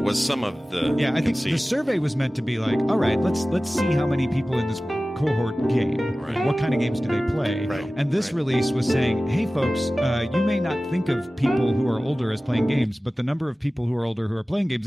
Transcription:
Already playing: C3 A#3 D4 D#4 G4 A#4
0.82 C3 A#3 D4
0.86 D#4 A4
2.66 C3 A#3 D4
2.70 D#4 G4
3.01 F2 A3 C4
3.05 D#4 G4
3.75 F2 A3 C4 C5
3.79 D#4 E4
3.87 F4
4.53 A4
4.90 G4
5.27 A4
5.57 C3 A#3 D4
5.62 D#4 G4
5.99 A#4
6.36 G4
6.68 C3 A#3 D5
6.73 D#4 A4
7.09 F4
7.45 D#4
8.51 C3 A#3 D4 G4
8.55 D#4 G4
8.87 F2 A3 C4 A4
8.91 D#4 G4
9.61 F2 A3 C4 C5
9.65 D#4 A4
9.98 D5
10.34 C5
10.70 A4
11.09 F4
11.43 C3 A#3 D4 G4
11.47 D#4 G4
12.53 C3 A#3 D4
12.57 D#4 A4

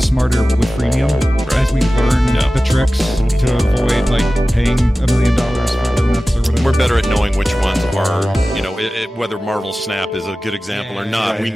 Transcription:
Already playing: G1 G4 A4 D5 E5 A5
0.02 kick, closed hi-hat, maracas
0.19 C2, closed hi-hat, maracas
0.32 A3 C4 E4 G4, cross-stick, open hi-hat, maracas
0.50 closed hi-hat, maracas
0.62 A1, snare, closed hi-hat, maracas
0.79 C2, closed hi-hat
0.92 maracas
0.99 C6
1.09 closed hi-hat, maracas
1.21 A3 C4 E4 G4, kick, closed hi-hat, maracas
1.39 snare, closed hi-hat, maracas
1.50 G1 C5, kick, cross-stick, open hi-hat, maracas
1.68 G1, closed hi-hat, maracas
1.81 A4, snare, closed hi-hat, maracas
1.98 A3 C4 E4 G4, closed hi-hat
2.11 kick, maracas
2.27 A3 C4 E4 A4, closed hi-hat, maracas
2.40 kick, closed hi-hat, maracas
2.57 C2, closed hi-hat, maracas
2.70 A3 C4 E4 C5, kick, open hi-hat, maracas
2.88 closed hi-hat, maracas
2.99 A1, snare, closed hi-hat, maracas
3.17 G1, closed hi-hat
3.30 maracas
3.46 A1, closed hi-hat, maracas
3.58 G1 G3 B3 D4 G4, kick, closed hi-hat, maracas
3.77 closed hi-hat, maracas
3.89 A4, cross-stick, open hi-hat, maracas
4.06 E1 A4, closed hi-hat, maracas
4.19 B4, snare, closed hi-hat, maracas
4.36 G3 B3 D4 G4, closed hi-hat
4.40 D5
4.48 kick, maracas
4.65 G3 B3 D4 G4 A4, closed hi-hat, maracas
4.77 A4, kick, closed hi-hat, maracas
4.95 B1, closed hi-hat, maracas
5.08 G3 B3 D4 G4, cross-stick, open hi-hat, maracas
5.25 D5, closed hi-hat, maracas
5.37 G1 D5, snare, closed hi-hat, maracas
5.54 B1, closed hi-hat
5.67 maracas
5.74 B5
5.85 closed hi-hat, maracas
5.97 G3 B3 D4 G4, kick, closed hi-hat, maracas
6.14 snare, closed hi-hat, maracas
6.27 E1, kick, cross-stick, open hi-hat, maracas
6.44 D2, closed hi-hat, maracas
6.57 snare, closed hi-hat, maracas
6.73 G3 B3 D4 G4, closed hi-hat, maracas
6.86 kick, maracas
7.03 G1 G3 B3 D4 A4 D5, closed hi-hat, maracas
7.16 kick, closed hi-hat, maracas
7.33 closed hi-hat, maracas
7.45 B1 G3 B3 D4 B4, kick, open hi-hat, maracas
7.62 closed hi-hat, maracas
7.75 snare, closed hi-hat, maracas
7.92 G2, closed hi-hat, maracas
8.05 maracas
8.22 closed hi-hat, maracas
8.35 A1 A3 C4 E4 G4 A4, kick, crash
8.45 E5
8.54 A5
8.62 C6

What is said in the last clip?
smarter with freemium Right. as we learn Yeah. the tricks Mhm. to avoid like paying a million dollars for donuts or whatever. We're better at knowing which ones are, you know, it, it, whether Marvel Snap is a good example or not. yeah, we yeah.